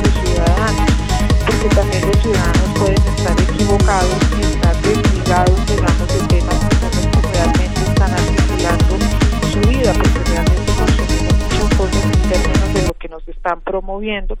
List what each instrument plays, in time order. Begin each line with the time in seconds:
Already playing: synth drone D#4, ambient pad G#4 D#5 B5
0.05 analog synth lead G#3, kick, snare, closed hi-hat, ride
0.15 analog synth bass A#1, acid bass G#3, analog synth lead A#4, cross-stick, closed hi-hat
0.26 analog synth bass G#1, acid bass G#3, analog synth lead G#3, open hi-hat
0.36 analog synth bass G#1, analog synth lead G#3, closed hi-hat
0.47 acid bass G#3, analog synth lead G#4, kick, closed hi-hat, ride
0.57 analog synth bass G#1, acid bass G#3, analog synth lead G#3, cross-stick, closed hi-hat
0.67 analog synth bass G#1, analog synth lead G#3, open hi-hat
0.78 analog synth bass G#1, acid bass G#3, analog synth lead G#4, closed hi-hat
0.88 acid bass G#3, analog synth lead G#3, kick, cross-stick, snare, closed hi-hat, ride
0.99 analog synth bass G#1, analog synth lead G#3, closed hi-hat
1.09 analog synth bass G#1, acid bass G#3, analog synth lead F#4, open hi-hat
1.20 analog synth bass G#1, acid bass G#3, analog synth lead G#3, closed hi-hat
1.30 analog synth lead G#3, kick, cross-stick, closed hi-hat, ride
1.40 analog synth bass G#1, acid bass G#3, analog synth lead G#3, closed hi-hat
1.51 analog synth bass G#1, acid bass G#3, analog synth lead G#4, snare, open hi-hat
1.61 analog synth bass G#1, analog synth lead G#3, cross-stick, closed hi-hat
1.72 acid bass G#3, analog synth lead G#3, kick, snare, open hi-hat, ride
1.82 analog synth bass A#1, acid bass G#3, analog synth lead G#4, closed hi-hat
1.92 analog synth bass G#1, analog synth lead G#3, open hi-hat
2.03 analog synth bass G#1, acid bass G#3, analog synth lead G#3, cross-stick, closed hi-hat
2.13 acid bass G#3, analog synth lead G#4, kick, closed hi-hat, ride
2.24 analog synth bass G#1, analog synth lead G#3, closed hi-hat
2.34 analog synth bass G#1, acid bass G#3, analog synth lead G#3, cross-stick, snare, open hi-hat
2.45 analog synth bass G#1, acid bass G#3, closed hi-hat
2.55 analog synth lead G#3, kick, snare, closed hi-hat, ride
2.65 analog synth bass G#1, acid bass G#3, analog synth lead G#3, closed hi-hat
2.76 analog synth bass G#1, acid bass G#3, analog synth lead D#4, cross-stick, open hi-hat
2.86 analog synth bass G#1, analog synth lead G#3, closed hi-hat
2.97 acid bass G#3, analog synth lead G#3, kick, closed hi-hat, ride
3.07 analog synth bass G#1, acid bass G#3, cross-stick, closed hi-hat
3.17 analog synth bass G#1, analog synth lead G#3, open hi-hat
3.28 analog synth bass G#1, acid bass G#3, analog synth lead G#3, closed hi-hat
3.38 acid bass G#3, analog synth lead G#3, kick, snare, open hi-hat, ride
3.49 analog synth bass G#1, analog synth lead C#4, cross-stick, closed hi-hat
3.59 analog synth bass G#1, acid bass G#3, analog synth lead G#3, open hi-hat
3.70 analog synth bass G#1, acid bass G#3, analog synth lead G#3, closed hi-hat
3.80 acid bass G#3, synth drone D#4, analog synth lead F#4, kick, closed hi-hat, crash, ride
3.90 analog synth bass G#1, analog synth lead G#3, cross-stick, closed hi-hat
4.01 analog synth bass G#1, analog synth lead G#3, acid bass A#3, wobble bass B3, open hi-hat
4.11 analog synth bass G#1, acid bass G#3, analog synth lead F#4, closed hi-hat
4.22 analog synth lead G#3, kick, snare, closed hi-hat, ride
4.32 analog synth bass G#1, analog synth lead G#3, acid bass A#3, cross-stick, closed hi-hat
4.42 analog synth bass G#1, acid bass G#3, analog synth lead D#4, open hi-hat
4.47 ambient pad A#5
4.53 analog synth bass G#1, analog synth lead G#3, closed hi-hat
4.63 analog synth lead G#3, acid bass A#3, kick, cross-stick, closed hi-hat, ride
4.74 analog synth bass G#1, analog synth lead G#3, acid bass G#3, closed hi-hat
4.84 analog synth bass G#1, analog synth lead F#4, snare, open hi-hat
4.95 analog synth bass G#1, analog synth lead G#3, acid bass A#3, closed hi-hat
5.05 analog synth lead G#3, acid bass G#3, wobble bass C#4, kick, cross-stick, snare, open hi-hat, ride
5.15 analog synth bass A#1, wobble bass C#4, analog synth lead F#4, closed hi-hat
5.26 analog synth bass G#1, analog synth lead G#3, acid bass A#3, wobble bass D#4, open hi-hat
5.36 analog synth bass G#1, analog synth lead G#3, acid bass G#3, wobble bass D#4, cross-stick, closed hi-hat
5.47 analog synth lead F#4, kick, closed hi-hat, ride
5.57 analog synth bass G#1, analog synth lead G#3, acid bass A#3, closed hi-hat
5.67 analog synth bass G#1, analog synth lead G#3, acid bass G#3, wobble bass C#4, open hi-hat
5.78 analog synth bass G#1, cross-stick, closed hi-hat
5.88 analog synth lead G#3, acid bass A#3, kick, snare, closed hi-hat, ride
5.99 analog synth bass G#1, acid bass G#3, analog synth lead G#3, closed hi-hat
6.09 analog synth bass G#1, analog synth lead C#4, cross-stick, open hi-hat
6.20 analog synth bass G#1, analog synth lead G#3, acid bass A#3, closed hi-hat
6.30 acid bass G#3, analog synth lead G#3, kick, closed hi-hat, ride
6.40 analog synth bass G#1, closed hi-hat
6.51 analog synth bass G#1, analog synth lead G#3, acid bass A#3, cross-stick, open hi-hat
6.61 analog synth bass G#1, acid bass G#3, analog synth lead G#3, closed hi-hat
6.72 analog synth lead G#3, kick, snare, closed hi-hat, ride
6.82 analog synth bass A#1, acid bass A#3, analog synth lead A#4, cross-stick, closed hi-hat
6.92 analog synth bass G#1, acid bass G#3, analog synth lead G#3, open hi-hat
7.03 analog synth bass G#1, analog synth lead G#3, closed hi-hat
7.13 acid bass A#3, analog synth lead G#4, kick, closed hi-hat, ride
7.24 analog synth bass G#1, acid bass G#3, analog synth lead G#3, cross-stick, closed hi-hat
7.34 analog synth bass G#1, analog synth lead G#3, wobble bass B3, open hi-hat
7.45 analog synth bass G#1, acid bass A#3, analog synth lead G#4, closed hi-hat
7.55 analog synth lead G#3, acid bass G#3, kick, cross-stick, snare, closed hi-hat, ride
7.65 analog synth bass G#1, analog synth lead G#3, closed hi-hat
7.76 analog synth bass G#1, acid bass A#3, analog synth lead F#4, open hi-hat
7.86 analog synth bass G#1, analog synth lead G#3, acid bass G#3, closed hi-hat
7.97 analog synth lead G#3, kick, cross-stick, closed hi-hat, ride
8.07 analog synth bass G#1, analog synth lead G#3, acid bass A#3, closed hi-hat
8.17 analog synth bass G#1, acid bass G#3, analog synth lead G#4, snare, open hi-hat
8.28 analog synth bass G#1, analog synth lead G#3, cross-stick, closed hi-hat
8.38 analog synth lead G#3, acid bass A#3, wobble bass C#4, kick, snare, open hi-hat, ride
8.49 analog synth bass A#1, acid bass G#3, wobble bass C#4, analog synth lead G#4, closed hi-hat
8.59 analog synth bass G#1, analog synth lead G#3, open hi-hat
8.70 analog synth bass G#1, analog synth lead G#3, acid bass A#3, cross-stick, closed hi-hat
8.80 acid bass G#3, wobble bass B3, analog synth lead G#4, kick, closed hi-hat, ride
8.90 analog synth bass G#1, analog synth lead G#3, closed hi-hat
9.01 analog synth bass G#1, analog synth lead G#3, acid bass A#3, cross-stick, open hi-hat
9.11 analog synth bass G#1, acid bass G#3, closed hi-hat
9.22 analog synth lead G#3, kick, snare, closed hi-hat, ride
9.32 analog synth bass G#1, analog synth lead G#3, acid bass A#3, closed hi-hat
9.42 analog synth bass G#1, acid bass G#3, analog synth lead D#4, cross-stick, open hi-hat
9.53 analog synth bass G#1, analog synth lead G#3, wobble bass C#4, closed hi-hat
9.63 analog synth lead G#3, acid bass A#3, wobble bass C#4, kick, closed hi-hat, ride
9.74 analog synth bass G#1, acid bass G#3, cross-stick, closed hi-hat
9.84 analog synth bass G#1, analog synth lead G#3, open hi-hat
9.95 analog synth bass G#1, acid bass G#3, analog synth lead G#3, closed hi-hat
10.05 analog synth lead G#3, acid bass A#3, kick, snare, open hi-hat, ride
10.15 analog synth bass A#1, analog synth lead C#4, cross-stick, closed hi-hat
10.26 analog synth bass G#1, analog synth lead G#3, acid bass A#3, open hi-hat
10.36 analog synth bass G#1, analog synth lead G#3, acid bass D#4, closed hi-hat
10.47 acid bass G#3, analog synth lead F#4, kick, closed hi-hat, ride
10.57 analog synth bass G#1, analog synth lead G#3, cross-stick, closed hi-hat
10.67 analog synth bass G#1, analog synth lead G#3, acid bass G#3, wobble bass B3, open hi-hat
10.78 analog synth bass G#1, acid bass G#3, analog synth lead F#4, closed hi-hat
10.88 analog synth lead G#3, kick, snare, closed hi-hat, ride
10.99 analog synth bass G#1, analog synth lead G#3, acid bass G#3, cross-stick, closed hi-hat
11.09 analog synth bass G#1, acid bass G#3, analog synth lead D#4, open hi-hat
11.13 ambient pad F#5
11.20 analog synth bass G#1, analog synth lead G#3, closed hi-hat
11.30 analog synth lead G#3, acid bass G#3, kick, cross-stick, closed hi-hat, ride
11.40 analog synth bass G#1, analog synth lead G#3, acid bass G#3, closed hi-hat
11.51 analog synth bass G#1, analog synth lead F#4, snare, open hi-hat
11.61 analog synth bass G#1, analog synth lead G#3, acid bass G#3, closed hi-hat
11.72 analog synth lead G#3, acid bass G#3, wobble bass C#4, kick, cross-stick, snare, open hi-hat, ride
11.82 analog synth bass A#1, wobble bass C#4, analog synth lead F#4, closed hi-hat
11.92 analog synth bass G#1, analog synth lead G#3, acid bass G#3, wobble bass D#4, open hi-hat
12.03 analog synth bass G#1, analog synth lead G#3, acid bass G#3, wobble bass D#4, cross-stick
12.13 analog synth lead F#4, kick, closed hi-hat, ride
12.24 analog synth bass G#1, analog synth lead G#3, acid bass G#3, closed hi-hat
12.34 analog synth bass G#1, analog synth lead G#3, acid bass G#3, wobble bass C#4, open hi-hat
12.45 analog synth bass G#1, cross-stick, closed hi-hat
12.55 analog synth lead G#3, acid bass G#3, kick, snare, closed hi-hat, ride
12.65 analog synth bass G#1, analog synth lead G#3, acid bass G#3, closed hi-hat
12.76 analog synth bass G#1, analog synth lead C#4, cross-stick, open hi-hat
12.86 analog synth bass G#1, analog synth lead G#3, acid bass G#3, closed hi-hat